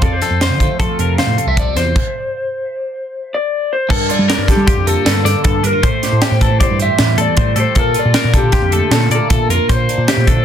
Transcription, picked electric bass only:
0.02 0.20 F2 medium
0.30 0.51 F2 medium
0.50 0.68 D3 medium
0.80 0.89 F3 medium
0.99 1.17 F2 medium
1.27 1.37 A2 medium
1.47 1.74 C2 medium
1.76 1.94 E2 medium
3.90 4.08 G2 loud
4.19 4.28 G3 medium
4.38 4.56 G2 medium
4.57 4.66 G3 medium
4.77 4.95 F2 medium
5.06 5.24 G2 medium
5.24 5.34 G2 medium
5.45 5.63 G2 medium
5.63 5.73 G2 medium
5.84 6.01 A2 medium
6.12 6.21 A2 medium
6.31 6.49 A2 medium
6.50 6.60 A2 medium
6.70 6.88 G2 medium
6.99 7.17 A2 medium
7.18 7.27 A2 medium
7.38 7.56 A2 medium
7.56 7.66 A2 medium
7.76 7.94 A#2 medium
8.05 8.14 A#2 medium
8.24 8.42 A#2 medium
8.43 8.52 A#2 medium
8.62 8.80 F2 medium
8.91 9.09 A#2 medium
9.10 9.20 A#2 medium
9.30 9.48 A#2 medium
9.49 9.58 F2 medium
9.69 9.87 A#2 loud
9.98 10.07 A#2 medium
10.17 10.35 A#2 medium
10.37 10.45 A#2 medium

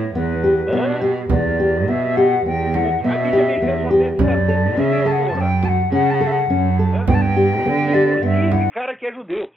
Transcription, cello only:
0.00 0.11 A2 medium
0.15 0.69 E2 medium
0.72 1.26 B2 medium
1.30 1.89 E2 medium
1.88 2.42 B2 medium
2.46 3.00 E2 medium
3.04 3.58 B2 medium
3.61 4.15 E2 medium
4.19 4.78 F#2 medium
4.76 5.30 C#3 medium
5.34 5.88 F#2 medium
5.92 6.46 C#3 medium
6.49 7.03 F#2 medium
7.08 7.68 G2 medium
7.66 8.19 D3 medium
8.23 8.70 G2 medium

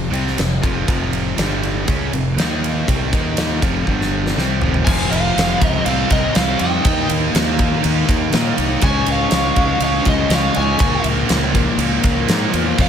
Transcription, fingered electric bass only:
0.10 0.34 C2 medium
0.37 0.60 F1 medium
0.63 0.86 F1 medium
0.88 1.34 F1 medium
1.38 1.84 G1 medium
1.88 2.10 C#2 medium
2.12 2.35 F1 medium
2.36 2.83 D#2 loud
2.88 3.10 C2 medium
3.12 3.58 D#2 medium
3.62 3.85 F1 medium
3.87 4.32 G1 medium
4.37 4.59 C2 medium
4.61 4.84 F1 medium
4.86 5.05 F1 medium
5.11 5.29 F1 medium
5.36 5.54 F1 medium
5.61 5.79 C#2 medium
5.86 6.04 C2 loud
6.10 6.28 C2 medium
6.36 6.54 C2 loud
6.60 6.78 F2 medium
6.85 7.03 D#2 loud
7.10 7.28 D#2 medium
7.34 7.71 D#2 medium
7.84 8.02 D#2 loud
8.09 8.27 D#2 medium
8.33 8.51 A#2 medium
8.58 8.76 C2 medium
8.82 9.00 C#2 loud
9.07 9.25 C#2 loud
9.31 9.50 C#2 medium
9.57 9.75 C#2 medium
9.80 9.99 C#2 medium
10.06 10.24 C#2 medium
10.29 10.48 C#2 medium
10.57 10.75 C#2 medium
10.80 10.99 C#2 loud
11.04 11.23 C#2 medium
11.30 11.67 C#2 medium
11.77 11.97 C#2 medium
12.04 12.22 C#2 medium
12.28 12.47 G#2 medium
12.53 12.72 E2 medium
12.78 12.89 F1 loud

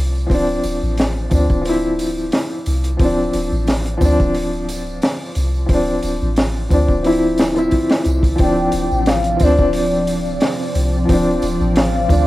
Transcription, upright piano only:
0.00 0.25 F3 medium
0.00 0.27 C4 medium
0.00 0.29 D4 loud
0.27 1.26 F3 medium
0.27 1.28 C4 medium
0.34 1.30 D4 medium
1.30 1.60 F3 medium
1.30 1.62 C4 medium
1.30 1.63 D4 medium
1.61 2.94 F3 medium
1.61 2.96 C4 medium
1.69 2.98 E4 medium
2.97 3.96 F3 medium
2.97 3.98 C4 medium
3.04 4.00 D4 medium
3.97 5.64 F3 medium
3.97 5.66 C4 medium
4.05 5.68 D4 loud
5.66 6.65 F3 medium
5.66 6.67 C4 medium
5.74 6.69 D4 medium
6.69 7.00 F3 medium
6.69 7.01 C4 medium
6.73 7.02 D4 medium
7.03 7.52 F3 medium
7.03 7.53 C4 medium
7.03 7.54 E4 medium
7.55 7.70 F3 medium
7.55 7.71 C4 medium
7.55 7.72 E4 medium
8.36 9.35 F3 medium
8.36 9.37 C4 medium
8.44 9.39 D4 medium
9.37 11.03 F3 medium
9.37 11.05 C4 medium
9.44 11.07 D4 loud
11.05 12.05 F3 medium
11.05 12.06 C4 medium
11.13 12.09 D4 medium
12.08 12.26 F3 medium
12.08 12.26 C4 medium
12.08 12.26 D4 medium

